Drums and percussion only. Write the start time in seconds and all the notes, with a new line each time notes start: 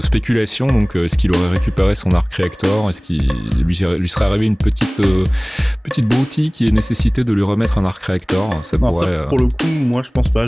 0.04 kick, closed hi-hat
0.37 closed hi-hat
0.69 kick, cross-stick
0.81 closed hi-hat
0.91 closed hi-hat
1.13 kick
1.24 closed hi-hat
1.34 snare, closed hi-hat
1.40 closed hi-hat
1.46 closed hi-hat
1.51 closed hi-hat
1.56 kick, cross-stick, closed hi-hat
1.78 kick, closed hi-hat
2.11 kick, closed hi-hat
2.43 cross-stick
2.55 closed hi-hat
2.65 snare
2.86 closed hi-hat
2.98 closed hi-hat
3.20 kick
3.30 cross-stick, closed hi-hat
3.52 kick, closed hi-hat
3.85 closed hi-hat
4.17 kick, cross-stick
4.29 closed hi-hat
4.39 closed hi-hat
4.60 kick
4.72 closed hi-hat
4.82 snare, closed hi-hat
5.04 kick, cross-stick, snare, open hi-hat
5.26 kick, closed hi-hat
5.58 kick, closed hi-hat
5.91 cross-stick
6.03 closed hi-hat
6.12 snare
6.34 closed hi-hat
6.46 closed hi-hat
6.68 kick
6.78 cross-stick, closed hi-hat
7.00 kick, closed hi-hat
7.32 closed hi-hat
7.65 kick, cross-stick
7.77 closed hi-hat
7.87 closed hi-hat
8.20 closed hi-hat
8.30 snare, closed hi-hat
8.36 closed hi-hat
8.42 closed hi-hat
8.47 closed hi-hat
8.51 cross-stick, closed hi-hat
8.73 kick, closed hi-hat
9.06 closed hi-hat
9.39 kick
9.50 closed hi-hat
9.60 snare
9.82 closed hi-hat
9.93 closed hi-hat
10.15 kick
10.25 kick, closed hi-hat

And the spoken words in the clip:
spéculations. Donc euh, est-ce qu'il aurait récupéré son arc réacteur Est-ce qu'il lui, lui serait arrivé une petite euh, petite broutille qui est nécessité de lui remettre un arc réacteur Ça non, pourrait. ça, euh, pour le coup, moi, je pense pas.